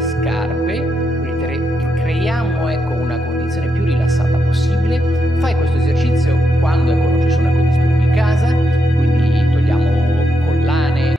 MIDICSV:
0, 0, Header, 1, 4, 480
1, 0, Start_track
1, 0, Tempo, 500000
1, 10715, End_track
2, 0, Start_track
2, 0, Title_t, "Ambient pad"
2, 0, Program_c, 0, 92
2, 0, Note_on_c, 0, 64, 83
2, 0, Note_on_c, 0, 71, 67
2, 0, Note_on_c, 0, 78, 71
2, 10715, Note_off_c, 0, 64, 0
2, 10715, Note_off_c, 0, 71, 0
2, 10715, Note_off_c, 0, 78, 0
2, 10715, End_track
3, 0, Start_track
3, 0, Title_t, "Singing bowl"
3, 0, Program_c, 1, 14
3, 164, Note_on_c, 1, 47, 54
3, 5650, Note_off_c, 1, 47, 0
3, 8621, Note_on_c, 1, 62, 61
3, 9315, Note_on_c, 1, 64, 53
3, 9489, Note_off_c, 1, 62, 0
3, 10715, Note_off_c, 1, 64, 0
3, 10715, End_track
4, 0, Start_track
4, 0, Title_t, "Synth drone"
4, 0, Program_c, 2, 95
4, 0, Note_on_c, 2, 40, 68
4, 0, Note_on_c, 2, 47, 67
4, 10715, Note_off_c, 2, 40, 0
4, 10715, Note_off_c, 2, 47, 0
4, 10715, End_track
0, 0, End_of_file